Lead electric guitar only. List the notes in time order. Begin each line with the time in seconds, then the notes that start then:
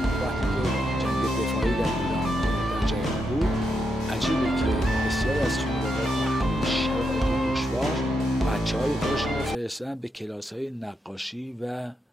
Already playing: F5
0.67 C5
1.05 D5
1.27 C5
1.66 A4
2.26 D5
4.24 D5
4.45 F5
4.66 G5
4.87 A5
5.66 G5
5.85 F5
6.05 D5
6.27 D5
6.42 C5
9.03 D5
9.25 F5
9.46 G5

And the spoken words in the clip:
وقتی که جنگ دفاعی در ایران در جریان بود عجیبه که بسیاری از خانواده تو همون شرایط دشوار بچه های خودشون فرستن به کلاس های نقاشی و